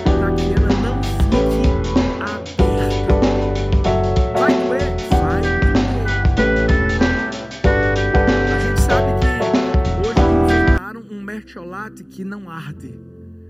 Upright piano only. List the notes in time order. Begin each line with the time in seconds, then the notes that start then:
0.05 E3 B3 D4 F#4 G4
1.32 A2 A3 C#4 G4 B4
2.59 G3 D4 F#4 A4 B4
3.08 G3 D4 F#4 A4 B4
3.84 F#3 F#4 A4 C#5 E5
4.34 F#3 F#4 A4 C#5 E5
5.11 E3 B3 D4 G4 F#5
6.37 A2 A3 C#4 G4 B4
7.64 G3 D4 F#4 A4 B4
8.13 G3 D4 A4 B4 F#5
8.89 F#3 F#4 A4 C#5 E5
9.39 F#3 F#4 A4 C#5 E5
10.16 E3 B3 D4 G4 F#5